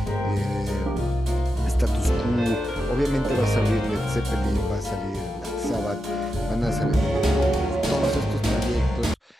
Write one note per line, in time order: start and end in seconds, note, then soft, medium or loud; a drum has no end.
0.06 0.34 G1 medium
0.06 0.26 G#3 medium
0.06 0.26 C4 medium
0.06 0.27 G4 medium
0.06 0.27 A#4 medium
0.06 closed hi-hat medium
0.36 0.93 C2 medium
0.36 0.56 G#3 medium
0.36 0.57 C4 soft
0.36 0.57 G4 medium
0.36 0.57 A#4 medium
0.36 open hi-hat soft
0.66 0.86 G#3 medium
0.66 0.87 C4 medium
0.66 0.87 G4 medium
0.66 0.87 A#4 medium
0.66 closed hi-hat medium
0.85 0.95 F3 medium
0.85 0.95 A#3 medium
0.85 0.95 D#4 medium
0.85 0.96 G4 medium
0.95 1.53 C2 medium
0.95 1.16 C3 soft
0.95 1.16 A#3 medium
0.95 1.17 D#4 soft
0.95 1.17 F4 medium
0.95 open hi-hat soft
1.26 1.46 C3 medium
1.26 1.46 A#3 medium
1.26 1.46 D#4 medium
1.26 1.47 F4 medium
1.26 closed hi-hat medium
1.45 open hi-hat soft
1.55 2.01 B1 medium
1.55 1.75 B2 soft
1.55 1.76 A3 soft
1.55 1.77 D#4 medium
1.55 1.77 F4 medium
1.55 open hi-hat soft
1.75 kick soft
1.86 2.06 B2 medium
1.86 2.06 A3 medium
1.86 2.06 D#4 medium
1.86 2.07 F4 medium
1.86 closed hi-hat medium
2.05 2.15 A1 medium
2.05 2.34 F3 medium
2.05 2.15 G3 medium
2.05 2.15 C4 medium
2.05 2.34 C4 medium
2.05 2.34 D4 medium
2.05 2.15 F4 medium
2.05 2.15 A4 medium
2.05 2.34 A4 medium
2.05 kick medium
2.05 ride medium
2.16 2.72 A#1 medium
2.16 2.36 A#3 soft
2.16 2.36 D4 soft
2.16 2.37 A4 soft
2.16 2.37 C5 soft
2.38 2.65 A3 medium
2.38 2.64 D4 medium
2.38 2.65 F4 medium
2.38 2.64 C5 medium
2.45 2.65 A#3 medium
2.45 2.66 D4 medium
2.45 2.66 A4 medium
2.45 2.66 C5 medium
2.45 closed hi-hat soft
2.64 open hi-hat soft
2.69 2.78 F3 medium
2.69 2.78 C4 medium
2.69 2.78 D4 medium
2.69 2.78 A#4 medium
2.75 3.33 F1 medium
2.75 2.95 A#3 soft
2.75 2.95 D4 medium
2.75 2.96 A4 medium
2.75 2.96 C5 medium
2.75 open hi-hat soft
2.79 2.97 D#3 medium
2.79 2.96 A3 medium
2.79 2.96 C4 medium
2.79 2.96 G4 medium
2.98 3.26 F3 medium
2.98 3.26 C4 medium
2.98 3.26 D4 medium
2.98 3.26 A4 medium
3.05 3.25 A#3 medium
3.05 3.26 D4 medium
3.05 3.26 A4 medium
3.05 3.26 C5 medium
3.05 closed hi-hat medium
3.25 3.34 A#3 medium
3.25 3.34 D#4 medium
3.25 3.34 G#4 medium
3.25 3.34 C5 medium
3.25 open hi-hat soft
3.29 3.37 A3 medium
3.29 3.37 D4 medium
3.29 3.37 F4 medium
3.29 3.37 C5 medium
3.34 3.80 G#1 medium
3.34 3.55 G#2 soft
3.34 3.56 F#3 soft
3.34 3.56 A#3 soft
3.34 3.56 C4 medium
3.34 open hi-hat soft
3.39 3.56 C4 loud
3.39 3.56 F#4 medium
3.39 3.56 A#4 medium
3.39 3.56 D#5 loud
3.59 3.68 A#3 medium
3.59 3.68 D#4 medium
3.59 3.68 F#4 medium
3.59 3.67 D5 loud
3.64 3.85 G#2 medium
3.64 3.85 F#3 medium
3.64 3.85 A#3 medium
3.64 3.86 C4 medium
3.64 closed hi-hat soft
3.70 3.86 A#3 medium
3.70 3.86 D#4 medium
3.70 3.87 F#4 medium
3.70 3.86 C5 medium
3.84 3.94 G1 medium
3.84 open hi-hat soft
3.88 4.42 F#3 medium
3.88 4.42 C4 medium
3.88 4.42 D#4 medium
3.88 4.42 A#4 medium
3.94 4.52 C2 medium
3.94 4.14 G#2 soft
3.94 4.15 F#3 soft
3.94 4.15 A#3 soft
3.94 4.16 C4 soft
3.94 open hi-hat soft
4.24 4.45 G#2 medium
4.24 4.45 F#3 medium
4.24 4.45 A#3 medium
4.24 4.46 C4 medium
4.24 closed hi-hat medium
4.44 4.54 G3 medium
4.44 4.54 C4 medium
4.44 4.54 F4 medium
4.44 4.54 A#4 medium
4.44 open hi-hat soft
4.54 5.00 G1 medium
4.54 4.74 G3 medium
4.54 4.75 A#3 soft
4.54 4.75 F4 medium
4.54 4.76 A4 medium
4.54 open hi-hat soft
4.84 5.04 G3 medium
4.84 5.04 A#3 medium
4.84 5.05 F4 medium
4.84 5.05 A4 medium
4.84 closed hi-hat medium
5.03 muted upright bass stroke soft
5.14 5.71 A#1 medium
5.14 5.34 G3 soft
5.14 5.35 A#3 soft
5.14 5.35 F4 medium
5.14 5.36 A4 medium
5.14 open hi-hat soft
5.44 5.64 G3 medium
5.44 5.64 A#3 medium
5.44 5.64 F4 medium
5.44 5.65 A4 medium
5.44 closed hi-hat medium
5.63 5.73 A#3 medium
5.63 5.74 D4 medium
5.63 5.74 F4 soft
5.63 5.74 G#4 medium
5.63 open hi-hat soft
5.74 6.31 A#1 medium
5.74 5.94 A#2 soft
5.74 5.94 G#3 medium
5.74 5.95 D4 soft
5.74 5.95 F4 medium
5.74 open hi-hat soft
6.04 6.24 A#2 medium
6.04 6.24 G#3 medium
6.04 6.25 D4 medium
6.04 6.25 F4 medium
6.04 closed hi-hat soft
6.22 open hi-hat soft
6.33 6.79 F1 medium
6.33 6.54 A#2 medium
6.33 6.54 G#3 medium
6.33 6.55 D4 medium
6.33 6.55 F4 medium
6.33 open hi-hat soft
6.63 6.84 A#2 medium
6.63 6.84 G#3 medium
6.63 6.85 D4 medium
6.63 6.85 F4 medium
6.63 high tom soft
6.82 6.93 D#3 medium
6.82 6.93 G#3 medium
6.82 6.93 C#4 medium
6.82 6.93 F#4 medium
6.82 6.93 A#4 medium
6.82 muted upright bass stroke soft
6.82 high tom medium
6.93 7.23 A#1 medium
6.93 7.13 D#3 medium
6.93 7.14 F#3 medium
6.93 7.14 C#4 medium
6.93 7.15 F4 medium
6.93 kick medium
6.93 crash medium
7.12 7.41 F#3 medium
7.12 7.40 C#4 medium
7.12 7.40 F4 medium
7.12 7.41 G#4 loud
7.23 7.52 C#2 medium
7.23 7.43 D#3 medium
7.23 7.44 F#3 medium
7.23 7.44 C#4 medium
7.23 7.44 F4 medium
7.23 snare medium
7.23 hi-hat pedal medium
7.23 ride medium
7.40 7.71 C#3 medium
7.40 7.71 F3 medium
7.40 7.69 A#3 medium
7.40 7.72 F#4 loud
7.40 ride soft
7.53 7.82 D#2 medium
7.53 7.73 D#3 soft
7.53 7.74 F#3 soft
7.53 7.74 C#4 medium
7.53 7.75 F4 medium
7.53 ride medium
7.69 7.78 F#3 medium
7.69 7.78 A#3 medium
7.69 7.78 C#4 medium
7.69 7.82 F4 medium
7.79 7.98 F#3 medium
7.79 8.00 A#3 medium
7.79 8.00 C#4 medium
7.79 8.00 D#4 medium
7.83 8.12 C#2 medium
7.83 8.03 D#3 medium
7.83 8.04 F#3 medium
7.83 8.04 C#4 medium
7.83 8.04 F4 medium
7.83 snare medium
7.83 hi-hat pedal medium
7.83 ride medium
7.99 8.38 D#3 medium
7.99 8.39 F#3 medium
7.99 8.39 G#3 medium
7.99 8.12 A#3 medium
7.99 8.39 C4 medium
8.03 8.12 D#4 medium
8.03 8.13 G#4 medium
8.03 8.13 C5 medium
8.03 snare soft
8.13 8.43 G#1 medium
8.13 8.34 G#2 medium
8.13 8.34 F#3 soft
8.13 8.35 C4 soft
8.13 8.35 D#4 medium
8.13 ride medium
8.43 8.72 A#1 medium
8.43 8.64 G#2 medium
8.43 8.64 F#3 medium
8.43 8.64 C4 medium
8.43 8.65 D#4 medium
8.43 snare medium
8.43 hi-hat pedal medium
8.43 ride medium
8.62 ride medium
8.74 8.91 C2 loud
8.74 8.93 G#2 soft
8.74 8.94 F#3 medium
8.74 8.95 C4 medium
8.74 8.95 D#4 medium
8.92 muted upright bass stroke soft
9.03 9.14 D#2 loud
9.03 9.14 G#2 medium
9.03 9.14 F#3 medium
9.03 9.14 C4 medium
9.03 9.14 D#4 medium
9.03 snare medium
9.03 hi-hat pedal medium
9.03 ride medium